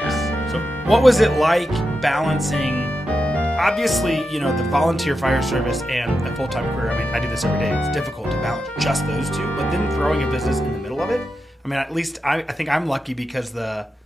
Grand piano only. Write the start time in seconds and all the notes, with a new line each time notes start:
0.01 D2 D3 G3 A#3 G4
0.85 D2 D3 G3 A#3 G4
1.13 D2 D3 F#3 A3 F#4
1.68 A1 A2 D3 F#3 A3 F#4
2.22 G1 G2 D3 G3 A#3
2.26 G4
3.07 D2 D3 G3 A#3 G4
3.34 D#2 D#3 G3 A#3 G4
3.88 A#1 A#2 D#3 G3 A#3 G4
4.43 F2 F3 A3 C4 G4
5.24 C2 C3 F3 A3 C4 G4
5.51 A#1 A#2 D3 A#3 C4 F4
6.06 F1 F2 D3 A#3 C4 F4
6.41 A1
6.48 A#1
6.54 B1
6.59 C2 C3 D#3 A#3 C4
6.63 G4
7.42 G1 G2 D#3 A#3 C4 G4
7.70 D2 D3 F#3 A3 F#4
8.24 A1 A2 D3 F#3 A3 F#4
8.76 G1 G2 D3 G3 A#3 G4
9.57 D2 D3 G3 A#3 G4
10.42 D2 D3 A3 C4 F#4
10.97 G2 B3 D4 G4